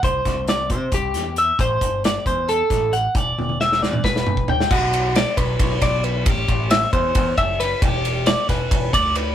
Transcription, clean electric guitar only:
X:1
M:7/8
L:1/8
Q:1/4=135
K:Em
V:1 name="Clean electric guitar"
c2 d c G2 e | c2 d c A2 f | d2 e d B2 g | F2 d B2 d B |
G2 e c2 e B | G2 d B2 d B |]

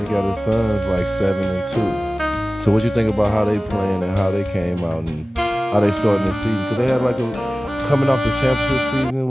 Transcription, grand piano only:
X:1
M:4/4
L:1/8
Q:"Swing" 1/4=132
K:Bbdor
V:1 name="Grand piano"
[F,B,EAc]2 z4 z [F,B,EAc]- | [F,B,EAc]2 z4 [A,DGce] z | [G,FBcd]3 z4 z | z6 [G,CFB=d] z |
[G,CFB=d]3 z4 z |]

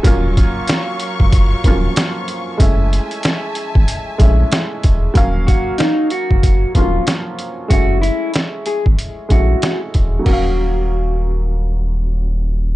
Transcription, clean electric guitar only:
X:1
M:4/4
L:1/16
Q:"Swing 16ths" 1/4=94
K:Ebm
V:1 name="Clean electric guitar"
z16 | z16 | z2 G2 E2 G4 F2 z4 | G2 _F2 z2 A z3 G3 z3 |
G12 z4 |]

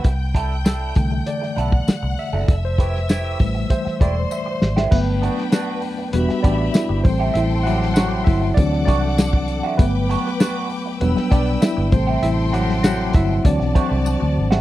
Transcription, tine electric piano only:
X:1
M:4/4
L:1/16
Q:1/4=98
K:G
V:1 name="Tine electric piano"
z8 d6 e2- | e c B2 z4 c2 d2 e2 z2 | B6 z2 [B,B]2 [Dd]2 [Ee]2 [Cc]2 | [Ee]2 [F,f]2 [F,f]2 [Ee]2 [Dd]2 [Dd]4 z2 |
B6 z2 [B,B]2 [Dd]2 [Ee]2 [Cc]2 | [Ee]2 [F,f]2 [F,f]2 [Ee]2 [Dd]2 [Cc]4 z2 |]
V:2 name="Tine electric piano" clef=bass
z6 [D,E,A,]8- [D,E,A,]2 | z6 [E,G,A,]2 z8 | [F,A,B,]2 z6 [G,DF]2 z4 [G,A,]2- | [G,A,]4 z4 [E,F,C]6 z2 |
[F,A,B,]8 [F,G,D]6 [C,G,A,]2- | [C,G,A,]4 z4 [E,F,C]8 |]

